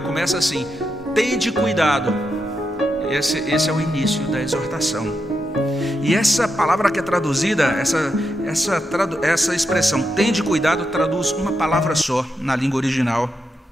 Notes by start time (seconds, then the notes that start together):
Already playing: C#3 C#4 F#4 A#4 C#5
0.04 C#4
0.30 F#4
0.55 A#4
0.81 F#4
1.05 C#4
1.32 F#4
1.56 G#2 C#5
1.82 D#4
2.07 G#3 B4
2.31 D#4
2.58 G#4
2.79 D#4 C#5
3.04 G#4
3.29 D#4
3.52 D#3 D#5
3.79 D#4
4.04 G#3
4.28 D#4
4.53 G#4 B4
4.79 D#4
5.05 G#4
5.30 D#4
5.55 C#3 C#5
5.80 E4
6.07 G#3
6.34 E4
6.59 G#4
6.85 E4
7.11 G#4
7.37 E4
7.63 C#4 G#5 E6
7.69 G#6
7.87 E4
8.13 G#3
8.39 E4
8.65 G#4
8.91 E4
9.17 G#4
9.43 E4
9.69 G#2 C#5
9.94 D#4
10.20 G#3 B4
10.46 D#4
10.71 G#4
10.96 D#4 C#5
11.24 G#4
11.48 D#4
11.72 D#3 D#5